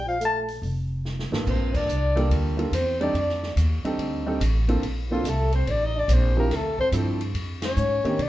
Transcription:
Already playing: A#1
0.06 F3 F5
0.20 A3, closed hi-hat
0.25 A5
0.48 open hi-hat
0.62 F1, open hi-hat
1.05 snare
1.19 snare
1.31 G#1 G2 A#3 D4 F4 A4, snare
1.46 A#1 C4, kick, crash
1.50 C5
1.74 D4 D5, kick, crash
1.87 C2, hi-hat pedal
2.16 G3 A#3 D4 F4 A4, ride
2.30 D2, ride
2.57 G3 A#3 D4 F4 A4, ride
2.72 E2 C4 C5, hi-hat pedal, ride
3.00 G3 C4 D4 D#4 A4 D5, ride
3.14 F2, ride
3.29 snare
3.43 snare
3.56 D#2, hi-hat pedal, ride
3.84 G3 C4 D4 D#4 A4, muted upright bass stroke, ride
3.98 D2, ride
4.27 G3 C4 D4 D#4 A4
4.41 A1, hi-hat pedal, ride
4.68 A#3 C4 D4 F4 A4, ride
4.82 A#1, ride
5.10 F3 A#3 C4 D4 F4 A4
5.24 C2 A3, hi-hat pedal, ride
5.29 A4
5.53 C4 C5, ride
5.67 A1 D4, ride
5.71 D5
5.83 D#4 D#5
5.97 D4 D5
6.08 A#1 C4, hi-hat pedal, ride
6.13 C5
6.36 F3 A#3 C4 D4 E4 G4 A#4
6.50 D2 A3, snare, ride
6.56 A4
6.79 C4 C5, muted upright bass stroke, kick
6.92 G2 F3 C4 D4 E4 A4, hi-hat pedal, ride
7.21 ride
7.34 F2, ride
7.62 C#4 C#5, snare, ride
7.76 G#2, hi-hat pedal
8.04 D#3 A#3 C4 D4 G4, muted upright bass stroke, ride
8.19 C3 D4, ride
8.23 D5

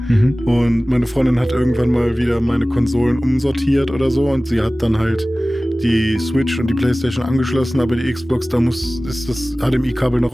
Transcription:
Already playing: A1
0.13 F#4
0.39 E4
0.91 F#4
1.18 E4
1.44 D2 B4
1.70 A4
1.96 F#4
2.21 F#4
2.47 C#4
2.74 C#4
3.00 D4
3.53 C#4
3.78 F#4
4.05 E4
4.58 F#4
4.84 E4
5.09 E2 A4
5.36 G4
5.63 E4
5.89 E4
6.16 B3
6.42 B3
6.68 C#4
7.22 B3
7.48 F#4
7.75 E4
8.30 F#4
8.57 E4
8.82 A1 B3
9.36 D4
9.63 E4
9.89 F#4
10.16 E4

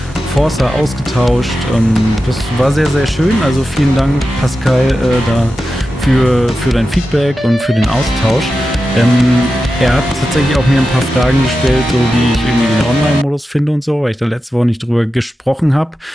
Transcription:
Already playing: F1
0.14 F1, snare, open hi-hat
0.37 B1, kick, open hi-hat
0.58 C2 C3 G3 C4, kick, open hi-hat
0.83 C2, open hi-hat
1.05 C2, snare, open hi-hat
1.28 C2, kick, open hi-hat
1.49 F1 F2 C3 F3, open hi-hat
1.72 F1, open hi-hat
1.95 F1, snare, open hi-hat
2.18 F1, kick, open hi-hat
2.40 G1 G2 D3 G3, kick, open hi-hat
2.63 G1, open hi-hat
2.85 G1, snare, open hi-hat
3.08 G1, kick, open hi-hat
3.20 snare
3.30 F1 F2 C3 F3, open hi-hat
3.53 F1, open hi-hat
3.76 F1, snare, open hi-hat
3.99 F1, kick, open hi-hat
4.21 C2 C3 G3 C4, kick, open hi-hat
4.44 C2, open hi-hat
4.66 C2, snare, open hi-hat
4.89 C2, kick, open hi-hat
5.02 snare
5.11 F1 F2 C3 F3, open hi-hat
5.35 F1, open hi-hat
5.57 F1, snare, open hi-hat
5.80 F1, kick, open hi-hat
6.03 G1 G2 D3 G3, kick, open hi-hat
6.25 G1, open hi-hat
6.48 G1, snare, open hi-hat
6.70 G1, kick, open hi-hat
6.93 kick, crash
7.37 D5
7.60 E5
7.83 C2 C3 G3 C4, kick, crash
8.05 C3 G3 C4 G5, kick, open hi-hat
8.28 C2 C3 G3 C4, snare, open hi-hat
8.50 C2 C3 G3 C4 E5, open hi-hat
8.74 G2 C3 G3 C4 E5, kick, open hi-hat
8.97 C3 G3 C4 E5, snare, open hi-hat
9.09 snare
9.19 C2 C3 G3 C4, snare, open hi-hat
9.41 C2 C3 G3 C4, open hi-hat
9.64 F1 F2 C3 F3 F5, kick, open hi-hat
9.86 F2 C3 F3, kick, open hi-hat
10.09 F1 F2 C3 F3, snare, open hi-hat
10.31 F1 F2 C3 F3 C5, open hi-hat
10.54 C2 F2 C3 F3, kick, open hi-hat
10.76 F2 C3 F3, open hi-hat
10.99 E2 F2 C3 F3, snare, open hi-hat
11.21 D#2 D#3 A#3 D#4, kick, open hi-hat
11.44 D#2 D#3 A#3 D#4 D#5, open hi-hat
11.66 D#3 A#3 D#4 G5, kick, open hi-hat
11.88 D#2 D#3 A#3 D#4, snare, open hi-hat
12.11 D#2 D#3 A#3 D#4 A5, open hi-hat
12.34 A#2 D#3 A#3 D#4 G5, kick
12.57 D#3 A#3 D#4 D5, open hi-hat
12.69 snare
12.79 D#2 D#3 A#3 D#4 D#5, snare, open hi-hat
13.00 E2 D#3 A#3 D#4, open hi-hat

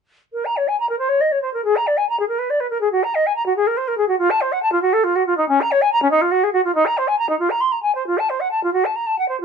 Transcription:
0.32 A#4
0.45 A#5
0.56 C#5
0.67 G#5
0.79 A#5
0.89 A#4
0.98 C5
1.08 C#5
1.20 D#5
1.31 C#5
1.41 C5
1.53 A#4
1.64 G#4
1.76 A#5
1.87 D5
1.97 G#5
2.09 A#5
2.19 G#4
2.28 A#4
2.38 B4
2.50 D5
2.60 B4
2.70 A#4
2.80 G#4
2.91 F#4
3.03 A#5
3.14 D#5
3.26 G#5
3.35 A#5
3.46 F#4
3.56 G#4
3.66 A#4
3.77 C5
3.87 A#4
3.97 G#4
4.08 F#4
4.18 F4
4.30 A5
4.41 C5
4.52 F#5
4.62 A5
4.72 F4
4.81 F#4
4.93 A4
5.03 F4
5.15 F#4
5.26 F4
5.37 D#4
5.48 C#4
5.61 A#5
5.71 C#5
5.81 G#5
5.92 A#5
6.02 C#4
6.11 D#4
6.21 F4
6.31 F#4
6.43 G#4
6.52 F#4
6.64 F4
6.74 D#4
6.85 A#5
6.97 C5
7.07 G#5
7.18 A#5
7.29 D#4
7.39 F4
7.50 A#5
7.60 C6
7.71 A#5
7.82 G#5
7.94 C5
8.06 F4
8.18 A5
8.29 C5
8.40 F#5
8.51 A5
8.63 F4
8.73 F#4
8.85 A5
8.95 A#5
9.06 A5
9.18 F#5
9.28 C5
9.40 F4

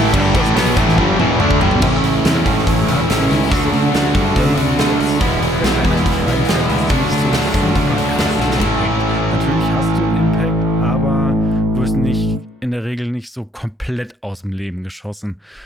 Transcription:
Already playing: A1 A2 E3 A3 E4 E5
0.13 G1 G2 D3 G3 D4 D5, kick, crash
0.34 A1 A2 E3 A3, kick, crash
0.55 B1 B2 F#3 B3, snare, crash
0.76 A1 A2 E3 A3, kick, crash
0.89 snare
0.97 G1 G2 D3 G3, kick
1.19 E1 E2 B2 E3, mid tom
1.40 D2 D3 A3 D4, mid tom
1.51 kick
1.61 G1 G2 D3 G3, floor tom
1.71 floor tom
1.82 A1 A2 E3 A3 C#4, kick, crash
1.86 E4
2.04 A3 C#4 E4, open hi-hat
2.24 E2 A2 E3 A3 C#4 E4, snare, open hi-hat
2.44 A2 E3 A3 C#4 E4, kick, open hi-hat
2.58 snare
2.67 A1, kick, open hi-hat
2.87 E1 A3 C#4 E4, open hi-hat
3.08 A1 E3 A3 C#4 E4, snare, open hi-hat
3.29 C#2 A3 C#4 E4, snare, open hi-hat
3.50 D2 D3 A3 D4 F#4, kick, open hi-hat
3.72 D2 A3 D4 F#4, open hi-hat
3.93 D2 D3 A3 D4 F#4, snare, open hi-hat
4.14 G2 D3 A3 D4 F#4, kick, open hi-hat
4.36 D3, kick, open hi-hat
4.55 D2 A3 D4 F#4, open hi-hat
4.77 D2 D3 A3 D4 F#4, snare, open hi-hat
4.98 D2 A3 D4 F#4, open hi-hat
5.20 E1 E3 G#3 B3 E4, kick, open hi-hat
5.41 G#3 B3 E4, open hi-hat
5.62 B1 E3 G#3 B3 E4, snare, open hi-hat
5.84 E2 E3 G#3 B3 E4, kick, open hi-hat
5.96 snare
6.06 E1, kick, open hi-hat
6.27 B1 G#3 B3 E4, open hi-hat
6.47 E1 E3 G#3 B3 E4, snare, open hi-hat
6.68 D2 G#3 B3 E4, open hi-hat
6.88 D2 D3 F#3 A3 D4 F#4, kick, open hi-hat
7.11 D2 F#3 A3 D4, open hi-hat
7.31 D2 D3 F#3 A3 D4, snare, open hi-hat
7.53 G2 D3 A3 D4 F#4, kick, open hi-hat
7.76 D3, kick, open hi-hat
7.96 D2 F#3 A3 D4, open hi-hat
8.17 D2 D3 F#3 A3 D4, snare, open hi-hat
8.38 B1 F#3 A3 D4, snare
8.51 snare
8.58 A1 A2 E3 C#4 E4, kick, ride
8.62 A3

